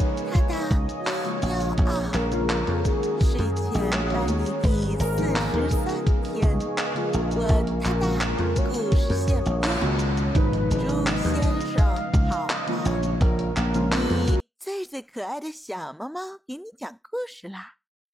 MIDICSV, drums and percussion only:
0, 0, Header, 1, 2, 480
1, 0, Start_track
1, 0, Tempo, 714286
1, 1197, Time_signature, 4, 2, 24, 8
1, 9678, End_track
2, 0, Start_track
2, 0, Title_t, "Drums"
2, 0, Note_on_c, 9, 42, 65
2, 0, Note_on_c, 9, 69, 61
2, 64, Note_off_c, 9, 42, 0
2, 64, Note_off_c, 9, 69, 0
2, 117, Note_on_c, 9, 42, 36
2, 117, Note_on_c, 9, 69, 33
2, 184, Note_off_c, 9, 42, 0
2, 184, Note_off_c, 9, 69, 0
2, 235, Note_on_c, 9, 36, 116
2, 237, Note_on_c, 9, 42, 88
2, 237, Note_on_c, 9, 69, 27
2, 302, Note_off_c, 9, 36, 0
2, 305, Note_off_c, 9, 42, 0
2, 305, Note_off_c, 9, 69, 0
2, 357, Note_on_c, 9, 42, 37
2, 424, Note_off_c, 9, 42, 0
2, 476, Note_on_c, 9, 36, 105
2, 478, Note_on_c, 9, 42, 34
2, 478, Note_on_c, 9, 69, 59
2, 543, Note_off_c, 9, 36, 0
2, 545, Note_off_c, 9, 42, 0
2, 545, Note_off_c, 9, 69, 0
2, 598, Note_on_c, 9, 42, 36
2, 598, Note_on_c, 9, 69, 35
2, 665, Note_off_c, 9, 42, 0
2, 665, Note_off_c, 9, 69, 0
2, 718, Note_on_c, 9, 39, 122
2, 718, Note_on_c, 9, 42, 88
2, 718, Note_on_c, 9, 69, 26
2, 786, Note_off_c, 9, 39, 0
2, 786, Note_off_c, 9, 42, 0
2, 786, Note_off_c, 9, 69, 0
2, 838, Note_on_c, 9, 42, 37
2, 906, Note_off_c, 9, 42, 0
2, 956, Note_on_c, 9, 42, 62
2, 956, Note_on_c, 9, 69, 61
2, 1023, Note_off_c, 9, 42, 0
2, 1023, Note_off_c, 9, 69, 0
2, 1077, Note_on_c, 9, 42, 37
2, 1077, Note_on_c, 9, 69, 35
2, 1145, Note_off_c, 9, 42, 0
2, 1145, Note_off_c, 9, 69, 0
2, 1194, Note_on_c, 9, 42, 84
2, 1194, Note_on_c, 9, 69, 26
2, 1196, Note_on_c, 9, 36, 109
2, 1261, Note_off_c, 9, 42, 0
2, 1261, Note_off_c, 9, 69, 0
2, 1263, Note_off_c, 9, 36, 0
2, 1314, Note_on_c, 9, 42, 37
2, 1381, Note_off_c, 9, 42, 0
2, 1436, Note_on_c, 9, 39, 58
2, 1436, Note_on_c, 9, 42, 62
2, 1436, Note_on_c, 9, 69, 61
2, 1503, Note_off_c, 9, 39, 0
2, 1503, Note_off_c, 9, 42, 0
2, 1503, Note_off_c, 9, 69, 0
2, 1557, Note_on_c, 9, 42, 36
2, 1557, Note_on_c, 9, 69, 34
2, 1624, Note_off_c, 9, 42, 0
2, 1624, Note_off_c, 9, 69, 0
2, 1677, Note_on_c, 9, 39, 114
2, 1677, Note_on_c, 9, 42, 89
2, 1677, Note_on_c, 9, 69, 28
2, 1744, Note_off_c, 9, 39, 0
2, 1744, Note_off_c, 9, 42, 0
2, 1744, Note_off_c, 9, 69, 0
2, 1796, Note_on_c, 9, 42, 37
2, 1863, Note_off_c, 9, 42, 0
2, 1916, Note_on_c, 9, 36, 57
2, 1916, Note_on_c, 9, 42, 62
2, 1916, Note_on_c, 9, 69, 65
2, 1983, Note_off_c, 9, 36, 0
2, 1983, Note_off_c, 9, 42, 0
2, 1983, Note_off_c, 9, 69, 0
2, 2037, Note_on_c, 9, 42, 37
2, 2037, Note_on_c, 9, 69, 35
2, 2104, Note_off_c, 9, 42, 0
2, 2104, Note_off_c, 9, 69, 0
2, 2156, Note_on_c, 9, 36, 109
2, 2156, Note_on_c, 9, 42, 88
2, 2156, Note_on_c, 9, 69, 28
2, 2223, Note_off_c, 9, 36, 0
2, 2223, Note_off_c, 9, 42, 0
2, 2223, Note_off_c, 9, 69, 0
2, 2275, Note_on_c, 9, 42, 38
2, 2342, Note_off_c, 9, 42, 0
2, 2397, Note_on_c, 9, 42, 34
2, 2397, Note_on_c, 9, 69, 64
2, 2464, Note_off_c, 9, 42, 0
2, 2464, Note_off_c, 9, 69, 0
2, 2517, Note_on_c, 9, 42, 37
2, 2517, Note_on_c, 9, 69, 36
2, 2585, Note_off_c, 9, 42, 0
2, 2585, Note_off_c, 9, 69, 0
2, 2637, Note_on_c, 9, 39, 117
2, 2637, Note_on_c, 9, 42, 91
2, 2637, Note_on_c, 9, 69, 27
2, 2704, Note_off_c, 9, 39, 0
2, 2704, Note_off_c, 9, 42, 0
2, 2704, Note_off_c, 9, 69, 0
2, 2757, Note_on_c, 9, 42, 37
2, 2825, Note_off_c, 9, 42, 0
2, 2877, Note_on_c, 9, 42, 62
2, 2877, Note_on_c, 9, 69, 62
2, 2945, Note_off_c, 9, 42, 0
2, 2945, Note_off_c, 9, 69, 0
2, 3000, Note_on_c, 9, 42, 37
2, 3000, Note_on_c, 9, 69, 35
2, 3067, Note_off_c, 9, 42, 0
2, 3067, Note_off_c, 9, 69, 0
2, 3117, Note_on_c, 9, 36, 112
2, 3119, Note_on_c, 9, 42, 87
2, 3119, Note_on_c, 9, 69, 27
2, 3184, Note_off_c, 9, 36, 0
2, 3186, Note_off_c, 9, 42, 0
2, 3186, Note_off_c, 9, 69, 0
2, 3242, Note_on_c, 9, 42, 37
2, 3309, Note_off_c, 9, 42, 0
2, 3360, Note_on_c, 9, 42, 64
2, 3360, Note_on_c, 9, 69, 64
2, 3427, Note_off_c, 9, 42, 0
2, 3427, Note_off_c, 9, 69, 0
2, 3480, Note_on_c, 9, 42, 36
2, 3480, Note_on_c, 9, 69, 36
2, 3547, Note_off_c, 9, 42, 0
2, 3547, Note_off_c, 9, 69, 0
2, 3601, Note_on_c, 9, 39, 115
2, 3601, Note_on_c, 9, 42, 90
2, 3601, Note_on_c, 9, 69, 28
2, 3668, Note_off_c, 9, 39, 0
2, 3668, Note_off_c, 9, 42, 0
2, 3668, Note_off_c, 9, 69, 0
2, 3721, Note_on_c, 9, 42, 37
2, 3789, Note_off_c, 9, 42, 0
2, 3837, Note_on_c, 9, 36, 58
2, 3839, Note_on_c, 9, 42, 67
2, 3839, Note_on_c, 9, 69, 68
2, 3904, Note_off_c, 9, 36, 0
2, 3907, Note_off_c, 9, 42, 0
2, 3907, Note_off_c, 9, 69, 0
2, 3958, Note_on_c, 9, 42, 38
2, 3958, Note_on_c, 9, 69, 38
2, 4026, Note_off_c, 9, 42, 0
2, 4026, Note_off_c, 9, 69, 0
2, 4076, Note_on_c, 9, 36, 111
2, 4078, Note_on_c, 9, 42, 90
2, 4078, Note_on_c, 9, 69, 28
2, 4144, Note_off_c, 9, 36, 0
2, 4145, Note_off_c, 9, 42, 0
2, 4145, Note_off_c, 9, 69, 0
2, 4199, Note_on_c, 9, 42, 40
2, 4266, Note_off_c, 9, 42, 0
2, 4317, Note_on_c, 9, 36, 97
2, 4318, Note_on_c, 9, 42, 35
2, 4318, Note_on_c, 9, 69, 66
2, 4384, Note_off_c, 9, 36, 0
2, 4385, Note_off_c, 9, 42, 0
2, 4385, Note_off_c, 9, 69, 0
2, 4438, Note_on_c, 9, 42, 38
2, 4438, Note_on_c, 9, 69, 38
2, 4505, Note_off_c, 9, 42, 0
2, 4505, Note_off_c, 9, 69, 0
2, 4555, Note_on_c, 9, 39, 113
2, 4555, Note_on_c, 9, 42, 87
2, 4555, Note_on_c, 9, 69, 29
2, 4622, Note_off_c, 9, 39, 0
2, 4622, Note_off_c, 9, 42, 0
2, 4622, Note_off_c, 9, 69, 0
2, 4677, Note_on_c, 9, 42, 38
2, 4744, Note_off_c, 9, 42, 0
2, 4795, Note_on_c, 9, 42, 63
2, 4795, Note_on_c, 9, 69, 66
2, 4862, Note_off_c, 9, 42, 0
2, 4862, Note_off_c, 9, 69, 0
2, 4915, Note_on_c, 9, 42, 38
2, 4915, Note_on_c, 9, 69, 38
2, 4982, Note_off_c, 9, 42, 0
2, 4982, Note_off_c, 9, 69, 0
2, 5034, Note_on_c, 9, 42, 91
2, 5034, Note_on_c, 9, 69, 27
2, 5036, Note_on_c, 9, 36, 115
2, 5102, Note_off_c, 9, 42, 0
2, 5102, Note_off_c, 9, 69, 0
2, 5103, Note_off_c, 9, 36, 0
2, 5155, Note_on_c, 9, 42, 40
2, 5223, Note_off_c, 9, 42, 0
2, 5277, Note_on_c, 9, 39, 56
2, 5277, Note_on_c, 9, 42, 64
2, 5277, Note_on_c, 9, 69, 66
2, 5344, Note_off_c, 9, 39, 0
2, 5344, Note_off_c, 9, 42, 0
2, 5344, Note_off_c, 9, 69, 0
2, 5397, Note_on_c, 9, 42, 38
2, 5397, Note_on_c, 9, 69, 37
2, 5464, Note_off_c, 9, 42, 0
2, 5464, Note_off_c, 9, 69, 0
2, 5515, Note_on_c, 9, 39, 114
2, 5515, Note_on_c, 9, 42, 96
2, 5515, Note_on_c, 9, 69, 29
2, 5583, Note_off_c, 9, 39, 0
2, 5583, Note_off_c, 9, 42, 0
2, 5583, Note_off_c, 9, 69, 0
2, 5635, Note_on_c, 9, 42, 39
2, 5702, Note_off_c, 9, 42, 0
2, 5753, Note_on_c, 9, 42, 68
2, 5753, Note_on_c, 9, 69, 70
2, 5755, Note_on_c, 9, 36, 57
2, 5821, Note_off_c, 9, 42, 0
2, 5821, Note_off_c, 9, 69, 0
2, 5822, Note_off_c, 9, 36, 0
2, 5875, Note_on_c, 9, 42, 40
2, 5875, Note_on_c, 9, 69, 38
2, 5942, Note_off_c, 9, 42, 0
2, 5942, Note_off_c, 9, 69, 0
2, 5994, Note_on_c, 9, 42, 90
2, 5994, Note_on_c, 9, 69, 29
2, 5995, Note_on_c, 9, 36, 113
2, 6061, Note_off_c, 9, 42, 0
2, 6061, Note_off_c, 9, 69, 0
2, 6062, Note_off_c, 9, 36, 0
2, 6115, Note_on_c, 9, 42, 42
2, 6182, Note_off_c, 9, 42, 0
2, 6235, Note_on_c, 9, 36, 59
2, 6235, Note_on_c, 9, 42, 37
2, 6235, Note_on_c, 9, 69, 66
2, 6302, Note_off_c, 9, 36, 0
2, 6302, Note_off_c, 9, 42, 0
2, 6302, Note_off_c, 9, 69, 0
2, 6356, Note_on_c, 9, 42, 40
2, 6356, Note_on_c, 9, 69, 39
2, 6423, Note_off_c, 9, 42, 0
2, 6423, Note_off_c, 9, 69, 0
2, 6476, Note_on_c, 9, 39, 112
2, 6476, Note_on_c, 9, 42, 96
2, 6476, Note_on_c, 9, 69, 30
2, 6543, Note_off_c, 9, 39, 0
2, 6543, Note_off_c, 9, 42, 0
2, 6543, Note_off_c, 9, 69, 0
2, 6597, Note_on_c, 9, 42, 41
2, 6664, Note_off_c, 9, 42, 0
2, 6715, Note_on_c, 9, 42, 65
2, 6715, Note_on_c, 9, 69, 66
2, 6782, Note_off_c, 9, 42, 0
2, 6782, Note_off_c, 9, 69, 0
2, 6837, Note_on_c, 9, 42, 41
2, 6837, Note_on_c, 9, 69, 39
2, 6904, Note_off_c, 9, 42, 0
2, 6904, Note_off_c, 9, 69, 0
2, 6956, Note_on_c, 9, 36, 118
2, 6957, Note_on_c, 9, 42, 95
2, 6957, Note_on_c, 9, 69, 27
2, 7023, Note_off_c, 9, 36, 0
2, 7024, Note_off_c, 9, 42, 0
2, 7024, Note_off_c, 9, 69, 0
2, 7079, Note_on_c, 9, 42, 39
2, 7146, Note_off_c, 9, 42, 0
2, 7198, Note_on_c, 9, 42, 67
2, 7198, Note_on_c, 9, 69, 68
2, 7266, Note_off_c, 9, 42, 0
2, 7266, Note_off_c, 9, 69, 0
2, 7319, Note_on_c, 9, 42, 42
2, 7319, Note_on_c, 9, 69, 36
2, 7387, Note_off_c, 9, 42, 0
2, 7387, Note_off_c, 9, 69, 0
2, 7437, Note_on_c, 9, 39, 121
2, 7437, Note_on_c, 9, 42, 98
2, 7437, Note_on_c, 9, 69, 30
2, 7504, Note_off_c, 9, 39, 0
2, 7504, Note_off_c, 9, 42, 0
2, 7504, Note_off_c, 9, 69, 0
2, 7560, Note_on_c, 9, 42, 42
2, 7627, Note_off_c, 9, 42, 0
2, 7676, Note_on_c, 9, 36, 62
2, 7677, Note_on_c, 9, 42, 74
2, 7677, Note_on_c, 9, 69, 67
2, 7743, Note_off_c, 9, 36, 0
2, 7745, Note_off_c, 9, 42, 0
2, 7745, Note_off_c, 9, 69, 0
2, 7799, Note_on_c, 9, 42, 43
2, 7799, Note_on_c, 9, 69, 40
2, 7866, Note_off_c, 9, 42, 0
2, 7866, Note_off_c, 9, 69, 0
2, 7915, Note_on_c, 9, 36, 122
2, 7918, Note_on_c, 9, 42, 99
2, 7918, Note_on_c, 9, 69, 29
2, 7983, Note_off_c, 9, 36, 0
2, 7986, Note_off_c, 9, 42, 0
2, 7986, Note_off_c, 9, 69, 0
2, 8040, Note_on_c, 9, 42, 43
2, 8107, Note_off_c, 9, 42, 0
2, 8156, Note_on_c, 9, 36, 110
2, 8159, Note_on_c, 9, 42, 67
2, 8159, Note_on_c, 9, 69, 67
2, 8223, Note_off_c, 9, 36, 0
2, 8226, Note_off_c, 9, 42, 0
2, 8226, Note_off_c, 9, 69, 0
2, 8278, Note_on_c, 9, 42, 43
2, 8278, Note_on_c, 9, 69, 38
2, 8345, Note_off_c, 9, 42, 0
2, 8345, Note_off_c, 9, 69, 0
2, 8398, Note_on_c, 9, 39, 123
2, 8398, Note_on_c, 9, 42, 102
2, 8398, Note_on_c, 9, 69, 31
2, 8465, Note_off_c, 9, 39, 0
2, 8465, Note_off_c, 9, 42, 0
2, 8465, Note_off_c, 9, 69, 0
2, 8518, Note_on_c, 9, 42, 41
2, 8585, Note_off_c, 9, 42, 0
2, 8638, Note_on_c, 9, 42, 42
2, 8638, Note_on_c, 9, 69, 70
2, 8705, Note_off_c, 9, 42, 0
2, 8705, Note_off_c, 9, 69, 0
2, 8757, Note_on_c, 9, 42, 38
2, 8757, Note_on_c, 9, 69, 37
2, 8824, Note_off_c, 9, 42, 0
2, 8824, Note_off_c, 9, 69, 0
2, 8876, Note_on_c, 9, 36, 120
2, 8876, Note_on_c, 9, 42, 91
2, 8876, Note_on_c, 9, 69, 26
2, 8943, Note_off_c, 9, 36, 0
2, 8943, Note_off_c, 9, 42, 0
2, 8943, Note_off_c, 9, 69, 0
2, 8997, Note_on_c, 9, 42, 43
2, 9064, Note_off_c, 9, 42, 0
2, 9116, Note_on_c, 9, 39, 61
2, 9116, Note_on_c, 9, 42, 66
2, 9116, Note_on_c, 9, 69, 65
2, 9183, Note_off_c, 9, 39, 0
2, 9183, Note_off_c, 9, 42, 0
2, 9183, Note_off_c, 9, 69, 0
2, 9236, Note_on_c, 9, 42, 40
2, 9236, Note_on_c, 9, 69, 36
2, 9303, Note_off_c, 9, 42, 0
2, 9303, Note_off_c, 9, 69, 0
2, 9355, Note_on_c, 9, 39, 126
2, 9355, Note_on_c, 9, 42, 100
2, 9355, Note_on_c, 9, 69, 28
2, 9422, Note_off_c, 9, 39, 0
2, 9422, Note_off_c, 9, 42, 0
2, 9422, Note_off_c, 9, 69, 0
2, 9476, Note_on_c, 9, 42, 42
2, 9543, Note_off_c, 9, 42, 0
2, 9594, Note_on_c, 9, 42, 72
2, 9594, Note_on_c, 9, 69, 66
2, 9596, Note_on_c, 9, 36, 65
2, 9661, Note_off_c, 9, 42, 0
2, 9661, Note_off_c, 9, 69, 0
2, 9663, Note_off_c, 9, 36, 0
2, 9678, End_track
0, 0, End_of_file